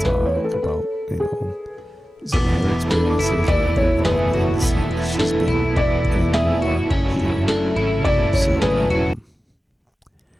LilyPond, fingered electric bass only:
\new Staff \with { instrumentName = "Fingered electric bass" } { \clef bass \time 4/4 \key e \mixolydian \tempo 4 = 105 r1 | e,,4. fis,,8 e,,4 fis,,8 fis,,8 | e,,4. b,,8 e,,2 | fis,,4. gis,,8 fis,,4 gis,,8 e,,8 | }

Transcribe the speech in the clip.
talk about you know some of her experiences or involvement in the scene because she's been in more here. Hmm. So um,